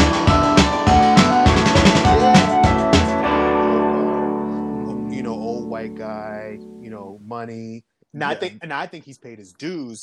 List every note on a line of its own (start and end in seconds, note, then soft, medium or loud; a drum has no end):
0.00 0.25 G2 medium
0.00 0.12 E3 medium
0.00 0.13 G3 medium
0.00 0.13 B3 medium
0.00 0.12 E4 medium
0.00 0.30 D5 medium
0.11 0.27 G3 medium
0.11 0.28 B3 medium
0.11 0.28 E4 medium
0.11 0.21 D5 medium
0.11 0.21 G5 medium
0.11 0.21 C#6 loud
0.11 snare soft
0.11 ride medium
0.15 0.27 E3 soft
0.26 0.40 E2 loud
0.26 0.43 G2 medium
0.26 0.43 D3 medium
0.26 0.43 E3 medium
0.26 0.43 G3 medium
0.26 0.42 B3 loud
0.26 0.41 E4 loud
0.26 0.36 D5 medium
0.26 0.55 E5 medium
0.26 0.36 G5 medium
0.26 0.36 B5 medium
0.26 kick loud
0.26 ride medium
0.41 0.56 E3 soft
0.41 0.57 G3 soft
0.41 0.57 B3 medium
0.41 0.57 E4 medium
0.41 0.51 D5 medium
0.41 0.51 G5 medium
0.41 0.52 B5 medium
0.41 ride medium
0.56 0.69 C#2 medium
0.56 0.84 G2 medium
0.56 0.84 D3 medium
0.56 0.73 G3 medium
0.56 0.72 B3 medium
0.56 0.65 D5 loud
0.56 0.70 D5 medium
0.56 0.66 G5 loud
0.56 0.66 B5 loud
0.56 snare loud
0.56 ride medium
0.70 0.86 E3 soft
0.70 0.86 G3 soft
0.70 0.86 B3 medium
0.70 0.87 E4 medium
0.70 0.80 D5 medium
0.70 0.87 D5 medium
0.70 0.80 G5 medium
0.70 0.81 B5 medium
0.70 ride medium
0.86 0.99 D2 loud
0.86 1.01 D3 medium
0.86 1.02 A3 medium
0.86 1.01 B3 medium
0.86 0.99 F#4 medium
0.86 0.95 D5 loud
0.86 1.14 F#5 loud
0.86 0.96 F#5 medium
0.86 0.96 A5 loud
0.86 kick loud
0.86 ride medium
1.00 1.16 A3 soft
1.00 1.16 B3 soft
1.00 1.16 F#4 medium
1.00 1.10 D5 loud
1.00 1.10 F#5 medium
1.00 1.10 A5 loud
1.00 ride medium
1.15 1.28 G1 loud
1.15 1.31 D3 medium
1.15 1.31 A3 medium
1.15 1.32 B3 medium
1.15 1.30 F#4 medium
1.15 1.25 D5 medium
1.15 1.30 E5 medium
1.15 1.25 F#5 medium
1.15 1.25 A5 medium
1.15 snare loud
1.15 ride medium
1.30 1.44 A3 soft
1.30 1.46 B3 medium
1.30 1.45 F#4 medium
1.30 1.40 D5 medium
1.30 1.45 F#5 medium
1.30 1.40 F#5 medium
1.30 1.40 B5 medium
1.30 muted upright bass stroke medium
1.30 ride medium
1.45 1.58 A1 medium
1.45 1.60 A2 medium
1.45 1.60 E3 medium
1.45 1.61 A3 medium
1.45 1.60 C#4 medium
1.45 1.59 F#4 loud
1.45 1.74 C#5 medium
1.45 1.54 C#5 medium
1.45 1.55 E5 medium
1.45 1.55 A5 medium
1.45 kick loud
1.45 snare medium
1.56 snare medium
1.60 1.74 A3 soft
1.60 1.75 C#4 medium
1.60 1.75 F#4 medium
1.60 1.69 C#5 medium
1.60 1.70 E5 medium
1.60 1.70 A5 medium
1.65 snare medium
1.74 1.87 C#2 medium
1.74 2.01 A2 medium
1.74 1.90 E3 medium
1.74 1.90 A3 medium
1.74 1.89 C#4 medium
1.74 1.88 F#4 medium
1.74 1.84 C#5 medium
1.74 2.03 C#5 medium
1.74 1.84 E5 medium
1.74 1.84 A5 loud
1.74 kick medium
1.74 snare medium
1.85 1.98 C#5 medium
1.85 snare loud
1.89 2.04 A3 soft
1.89 2.05 C#4 medium
1.89 2.04 F#4 medium
1.89 1.99 E5 medium
1.89 1.99 A5 loud
1.95 snare loud
2.04 2.18 D2 loud
2.04 2.20 D3 medium
2.04 2.20 A3 medium
2.04 2.20 B3 medium
2.04 2.19 F#4 medium
2.04 2.13 D5 medium
2.04 2.13 F#5 medium
2.04 2.10 F#5 loud
2.04 2.14 A5 loud
2.04 kick loud
2.04 closed hi-hat medium
2.18 2.34 A3 soft
2.18 2.34 B3 soft
2.18 2.35 F#4 medium
2.18 2.28 D5 medium
2.18 2.28 F#5 medium
2.18 2.36 F#5 loud
2.18 2.28 A5 medium
2.18 muted upright bass stroke medium
2.18 closed hi-hat medium
2.33 2.47 G1 medium
2.33 2.61 D3 medium
2.33 2.50 A3 medium
2.33 2.49 B3 medium
2.33 2.49 F#4 medium
2.33 2.43 D5 medium
2.33 2.43 F#5 medium
2.33 2.43 A5 medium
2.33 snare loud
2.33 closed hi-hat medium
2.37 2.51 E5 loud
2.49 2.64 A3 soft
2.49 2.65 B3 soft
2.49 2.64 F#4 medium
2.49 2.58 D5 medium
2.49 2.58 F#5 medium
2.49 2.65 F#5 medium
2.49 2.58 A5 medium
2.49 closed hi-hat medium
2.63 2.77 A1 medium
2.63 2.79 A2 medium
2.63 2.79 E3 medium
2.63 2.79 A3 medium
2.63 2.79 C#4 medium
2.63 2.78 F#4 loud
2.63 2.73 C#5 medium
2.63 2.73 E5 medium
2.63 2.93 E5 medium
2.63 2.73 A5 loud
2.63 kick loud
2.63 closed hi-hat medium
2.78 2.92 A3 soft
2.78 2.93 C#4 medium
2.78 2.94 F#4 medium
2.78 2.88 C#5 medium
2.78 2.88 E5 medium
2.78 2.88 A5 medium
2.78 muted upright bass stroke medium
2.78 closed hi-hat medium
2.93 3.06 E2 medium
2.93 3.20 A2 medium
2.93 3.08 E3 medium
2.93 3.08 A3 medium
2.93 3.08 C#4 medium
2.93 3.07 F#4 medium
2.93 3.02 C#5 medium
2.93 3.03 E5 medium
2.93 3.03 A5 medium
2.93 snare loud
2.93 closed hi-hat medium
3.07 3.23 A3 soft
3.07 3.24 C#4 medium
3.07 3.23 F#4 medium
3.07 3.17 C#5 medium
3.07 3.17 E5 medium
3.07 3.17 A5 medium
3.07 closed hi-hat medium
3.18 7.00 D3 medium
3.18 6.98 D5 medium
3.23 7.01 D2 loud
3.23 7.05 F#3 loud
3.23 7.06 A3 medium
3.23 7.07 D4 loud
3.23 7.07 F#4 loud
3.23 7.08 B4 loud
3.23 7.02 D5 medium
3.23 7.01 F#5 medium
3.23 7.03 A5 medium
3.28 7.10 B3 medium
3.28 7.13 F#4 medium